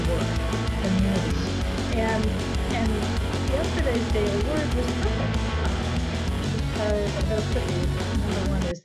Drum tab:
CC |--------|x-------|--------|--------|
HH |o-o-o-o-|--o-o-o-|o-o-o-o-|o-o-o-o-|
SD |-o-o-o-o|-o-o-o-o|-o-o-o-o|-o-o-o-o|
BD |o-o-o-o-|o-o-o-o-|o-o-o-o-|o-o-o-o-|

CC |--------|--------|--------|
HH |--------|o-o-o-o-|o-o-o-o-|
SD |o-o-oooo|-o-o-o-o|-o-o-o-o|
BD |o-o-o-o-|o-o-o-o-|o-o-o-o-|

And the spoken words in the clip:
Word from Unity, and and yesterday's Daily Word was perfect. Uh, because I'm going to put the number one is